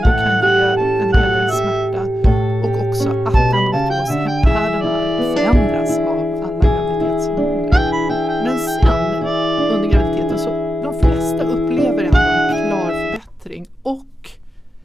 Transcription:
<<
  \new Staff \with { instrumentName = "Harmonica" } { \time 12/8 \key e \mixolydian \tempo 4. = 55 fis''8 fis''8 a''8 fis''8 e''8 r2 a''16 b''16 a''16 g''16 e''16 g''16 | e''8 d''4 r2. g''16 b''16 g''16 g''16 e''16 g''16 | e''8 d''4 r2. fis''8 gis''8 e''8 | }
  \new Staff \with { instrumentName = "Steel-string acoustic guitar" } { \time 12/8 \key e \mixolydian << { a'8 g'8 cis'8 a'8 g'4 a'8 g'8 cis'2 | gis'8 e'8 b16 d'16 gis'8 e'4 gis'8 e'8 d'8 gis'8 e'4 | gis'8 e'8 d'8 gis'8 e'4 gis'8 e'8 d'8 gis'8 e'4 | } \\ { a,4. a,4. a,4. b,8 cis8 d8 | e4. e4. e4. e4. | e4. e4. e4. e4. | } >> }
  \new DrumStaff \with { instrumentName = "Drums" } \drummode { \time 12/8 bd4. bd4. bd4. bd4. | bd4. bd4. bd4. bd4. | bd4. bd4. bd4. bd4. | }
>>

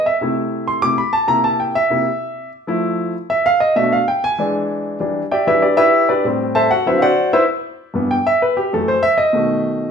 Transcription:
<<
  \new Staff \with { instrumentName = "Grand piano" } { \time 4/4 \key c \major \tempo 4 = 194 e''8 r4. c'''8 d'''8 b''8 a''8 | bes''8 a''8 g''8 e''2~ e''8 | r2 r8 e''8 f''8 dis''8 | e''8 f''8 g''8 gis''4 r4. |
\key e \minor r4 <g' d'' e'' g''>8 <e' g' b' e''>8 <d' g' b' d''>8 <e' g' b' e''>4 <d' g' b' d''>8 | r4 <a' c'' e'' a''>8 <fis' fis''>8 <e' b' c'' e''>8 <fis' c'' d'' f'' fis''>4 <e' b' c'' e''>8 | r2 g''8 e''8 b'8 g'8 | a'8 c''8 e''8 dis''2~ dis''8 | }
  \new Staff \with { instrumentName = "Grand piano" } { \clef bass \time 4/4 \key c \major r8 <c a e'>2 <c a e'>8 r4 | <c bes e'>4. r8 <c bes e'>8 r4. | r8 <f a e'>4. r2 | <b, a d'>8 r4. <e gis d'>2 |
\key e \minor <e g d'>8 r4 <e g d'>8 r2 | <a, g c'>4. r8 <d fis c'>8 r4. | r4. <g, e b>8 r2 | <fis, e a>8 r4. <b, dis a>2 | }
>>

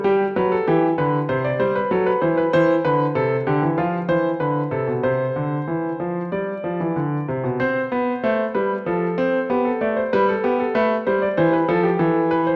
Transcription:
<<
  \new Staff \with { instrumentName = "Grand piano" } { \time 4/4 \key c \major \tempo 4 = 96 g'8 b'16 a'16 g'8 b'8 c''16 d''16 c''16 b'16 a'16 b'16 c''16 b'16 | c''8 b'8 a'8 g'8 f'8 c''8 b'8 a'8 | c''2 d''4. r8 | c''4 c''8 b'8 a'4 g'16 a'16 d''16 c''16 |
b'16 a'16 g'16 a'16 b'8 c''16 d''16 c''16 b'16 a'16 g'16 a'8 b'16 c''16 | }
  \new Staff \with { instrumentName = "Grand piano" } { \clef bass \time 4/4 \key c \major g8 fis8 e8 d8 c8 g8 fis8 e8 | e8 d8 c8 d16 e16 f8 e8 d8 c16 b,16 | c8 d8 e8 f8 g8 f16 e16 d8 c16 b,16 | c'8 b8 a8 g8 f8 c'8 b8 a8 |
g8 b8 a8 g8 e8 f8 e4 | }
>>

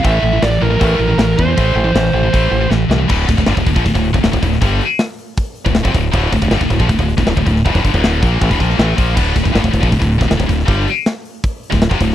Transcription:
<<
  \new Staff \with { instrumentName = "Lead electric guitar" } { \time 4/4 \key d \minor \tempo 4 = 158 e''4 d''8 bes'4. bes'8 c''8~ | c''2. r4 | r1 | r1 |
r1 | r1 | r1 | r1 | }
  \new Staff \with { instrumentName = "Distorted electric guitar" } { \clef bass \time 4/4 \key d \minor <a, e a>8 <a, e>16 <a, e>16 <a, e>8 <a, e>16 <a, e>16 <a, e a>8 <a, e>16 <a, e>16 <a, e>8 <a, e>16 <a, e>16 | <a, e a>8 <a, e>16 <a, e>16 <a, e>8 <a, e>16 <a, e>16 <a, e a>8 <a, e>16 <a, e>16 <a, e>8 <a, e>16 <a, e>16 | <d, a, d>8 <d, a,>16 <d, a,>16 <g, d>16 <d, a,>16 <d, a,>16 <bes, f>16 <d, a,>16 <d, a,>8 <d, a,>16 <d, a,>16 <d, a,>16 <d, a,>8 | <g, d g>8 r2 r16 <d, a,>8 <f, c>16 <d, a,>8 |
<d, a, d>8 <d, a,>16 <d, a,>16 <g, d>16 <d, a,>16 <d, a,>16 <bes, f>16 <d, a,>16 <d, a,>8 <d, a,>16 <d, a,>16 <d, a,>16 <d, a,>8 | <e, b,>16 <d, a,>16 <g, d>16 <d, a, d>8. <bes, f bes>8 <a, e>16 <d, a,>16 <bes, f bes>8 <a, e a>8 <bes, f bes>8 | <d, a, d>8 <d, a,>16 <d, a,>16 <g, d>16 <d, a,>16 <d, a,>16 <bes, f>16 <d, a,>16 <d, a,>8 <d, a,>16 <d, a,>16 <d, a,>16 <d, a,>8 | <g, d g>8 r2 r16 <d, a,>8 <f, c>16 <d, a,>8 | }
  \new Staff \with { instrumentName = "Fingered electric bass" } { \clef bass \time 4/4 \key d \minor a,,8 a,,8 a,,8 a,,8 a,,8 a,,8 a,,8 e,8 | a,,8 a,,8 a,,8 a,,8 a,,8 a,,8 a,,8 c,8 | d,,8 d,,16 d,,16 g,,16 d,,16 d,,16 bes,,16 d,,16 d,,8 d,,16 d,,16 d,,16 d,,8 | g,,8 r2 r16 d,,8 f,,16 d,,8 |
d,,8 d,,16 d,,16 g,,16 d,,16 d,,16 bes,,16 d,,16 d,,8 d,,16 d,,16 d,,16 d,,8 | e,,16 d,,16 g,,16 d,,8. bes,,8 a,,16 d,,16 bes,,8 a,,8 bes,,8 | d,,8 d,,16 d,,16 g,,16 d,,16 d,,16 bes,,16 d,,16 d,,8 d,,16 d,,16 d,,16 d,,8 | g,,8 r2 r16 d,,8 f,,16 d,,8 | }
  \new DrumStaff \with { instrumentName = "Drums" } \drummode { \time 4/4 <hho bd>4 <hho sn>16 sn8. <hho bd>4 <hho sn>8 bd8 | <hho bd>4 <hho sn>16 sn8. <hho bd>4 sn8 sn8 | <cymc bd>8 <hho bd>16 bd16 <hho sn>16 bd16 <hho bd>16 bd16 <hho bd>16 bd16 hho16 bd16 <hho sn>16 bd16 <hho bd>16 sn16 | <hho bd>8 hho8 <hho sn>8 hho8 <hho bd>8 hho16 bd16 <hho sn>16 bd16 <hho bd>8 |
<hho bd>8 <hho bd>16 bd16 <hho sn>16 bd16 <hho bd>16 bd16 <hho bd>16 bd16 hho16 <bd sn>16 <hho sn>16 bd16 <hho bd>16 sn16 | <hho bd>16 bd16 <hho bd>16 bd16 <hho sn>8 <hho bd>8 <hho bd>16 bd16 <hho bd>16 sn16 <hho sn>8 <hho bd>8 | <cymc bd>8 <hho bd>16 bd16 <hho sn>16 bd16 <hho bd>16 bd16 <hho bd>16 bd16 hho16 <bd sn>16 <hho sn>16 bd16 <hho bd>16 sn16 | <hho bd>8 hho8 <hho sn>8 hho8 <hho bd>8 hho16 <bd sn>16 <hho sn>16 bd16 <hho bd>16 sn16 | }
>>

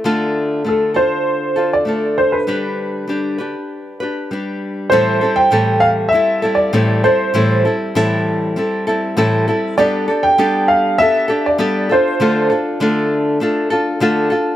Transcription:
<<
  \new Staff \with { instrumentName = "Upright piano" } { \time 4/4 \key a \minor \tempo 4 = 99 r4 a'8 c''4~ c''16 d''8. c''16 b'16~ | b'2. r4 | c''8. g''8. f''8 e''8. d''8. c''8~ | c''8 r2. r8 |
d''8. g''8. f''8 e''8. d''8. c''8~ | c''8 r2. r8 | }
  \new Staff \with { instrumentName = "Nylon-string guitar" } { \time 4/4 \key a \minor <d a d' f' a'>4 <a d' f' a'>8 <d' f' a'>4 <d' f' a'>8 <a d' f' a'>4 | <g d' g' b'>4 <g d' g' b'>8 <d' g' b'>4 <d' g' b'>8 <g d' g' b'>4 | <a, e g c' e' a'>8 <g c' e' a'>8 <a, e g c' a'>4 <g c' e' a'>8 <g c' e' a'>8 <a, e g c' e' a'>8 <g c' e' a'>8 | <a, e g c' e' a'>8 <g c' e' a'>8 <a, e g c' e' a'>4 <g c' e' a'>8 <g c' e' a'>8 <a, e g c' e' a'>8 <g c' e' a'>8 |
<g b d' g' a'>8 <d' g' a'>8 <g b d' g' a'>4 <b d' g' a'>8 <d' g' a'>8 <g b d' g' a'>8 <d' f' a'>8 | <d a d' f' a'>8 <d' f' a'>8 <d a d' f' a'>4 <a d' f' a'>8 <d' f' a'>8 <d a d' f' a'>8 <d' f' a'>8 | }
>>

